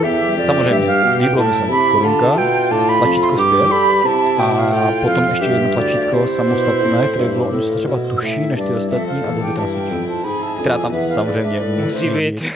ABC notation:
X:1
M:3/4
L:1/16
Q:1/4=89
K:C
V:1 name="Flute"
e2 d2 e f2 g a2 b2 | a2 g2 a b2 c' d'2 b2 | a2 g f g2 f2 e2 d2 | c8- c2 z2 |
[K:Am] e2 d2 e f2 g a g2 a | b a ^g2 e f d e d2 c2 |]
V:2 name="Violin"
G8 E4 | F8 G4 | E4 F4 G4 | E8- E2 z2 |
[K:Am] z4 A4 E4 | ^G4 B8 |]
V:3 name="Harpsichord"
z G F G E e G F z E D E | z F E F D d F E z B A B | z E D E z F E F z F E F | z E D E C c E D E F E c |
[K:Am] z E D E C c E D E F E c | z E D E B, B E D z E D E |]
V:4 name="Harpsichord" clef=bass
E,,2 F,,2 G,,2 B,,2 A,,2 C,2 | D,2 B,,2 A,,2 F,,2 G,,2 G,2 | C,2 B,,2 A,,2 F,,2 G,,2 D,,2 | C,2 B,,2 A,,2 G,,2 A,,2 B,,2 |
[K:Am] A,,2 G,,2 F,,2 E,,2 G,,2 F,,2 | ^G,,2 F,,2 E,,2 G,,2 A,,2 A,2 |]
V:5 name="Bassoon" clef=bass
E,,2 F,,2 G,,2 B,,2 A,,2 C,2 | D,2 B,,2 A,,2 F,,2 G,,2 G,2 | C,2 B,,2 A,,2 F,,2 G,,2 D,,2 | C,2 B,,2 A,,2 G,,2 A,,2 B,,2 |
[K:Am] A,,2 G,,2 F,,2 E,,2 G,,2 F,,2 | ^G,,2 F,,2 E,,2 G,,2 A,,2 A,2 |]